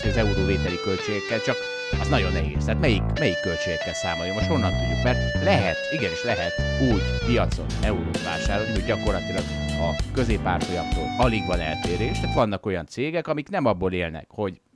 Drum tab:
HH |----------------|----------------|----------------|x-x-x-x-x-x-x-x-|
SD |----------------|----------------|----------------|-o--oo------o---|
BD |----------------|----------------|----------------|o-o---o-o-o-----|

HH |x-x-x-x-x-x-x-x-|
SD |-o--o-------o---|
BD |o-o---o-o-o-----|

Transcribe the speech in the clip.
hogy az euróvételi költségekkel, csak az nagyon nehéz. Tehát melyik, melyik költségekkel számolja? Most honnan tudjuk? Mert lehet, igenis lehet úgy piacon eurót vásárolni, hogy gyakorlatilag a középárfolyamtól alig van eltérés. Tehát vannak olyan cégek, amik nem abból élnek, hogy